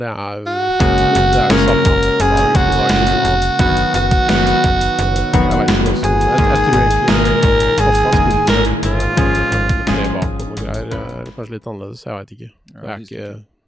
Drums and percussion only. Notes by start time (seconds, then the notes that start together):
0.80 kick, closed hi-hat
0.98 closed hi-hat
1.15 closed hi-hat
1.33 closed hi-hat
1.50 snare, closed hi-hat
1.68 closed hi-hat
1.85 kick, closed hi-hat
2.03 closed hi-hat
2.20 closed hi-hat
2.37 closed hi-hat
2.55 kick, closed hi-hat
2.72 closed hi-hat
2.89 snare, closed hi-hat
3.07 closed hi-hat
3.25 closed hi-hat
3.42 closed hi-hat
3.59 kick, closed hi-hat
3.77 closed hi-hat
3.94 closed hi-hat
4.11 kick, closed hi-hat
4.29 snare, closed hi-hat
4.47 closed hi-hat
4.64 kick, closed hi-hat
4.81 closed hi-hat
4.99 closed hi-hat
5.16 closed hi-hat
5.34 kick, closed hi-hat
5.51 closed hi-hat
5.68 snare, closed hi-hat
5.86 closed hi-hat
6.04 closed hi-hat
6.21 closed hi-hat
6.38 kick, closed hi-hat
6.56 closed hi-hat
6.73 closed hi-hat
6.91 closed hi-hat
7.08 snare, closed hi-hat
7.25 closed hi-hat
7.43 kick, closed hi-hat
7.60 closed hi-hat
7.78 closed hi-hat
7.95 closed hi-hat
8.13 kick, closed hi-hat
8.31 closed hi-hat
8.47 snare, closed hi-hat
8.65 closed hi-hat
8.83 closed hi-hat
9.00 closed hi-hat
9.17 kick, closed hi-hat
9.35 closed hi-hat
9.52 closed hi-hat
9.69 kick, closed hi-hat
9.87 snare, closed hi-hat
10.05 closed hi-hat
10.22 kick, closed hi-hat
10.40 closed hi-hat
10.57 closed hi-hat
10.74 closed hi-hat
10.91 kick, closed hi-hat
11.09 closed hi-hat
11.26 snare, closed hi-hat
11.43 closed hi-hat
11.62 closed hi-hat
11.79 closed hi-hat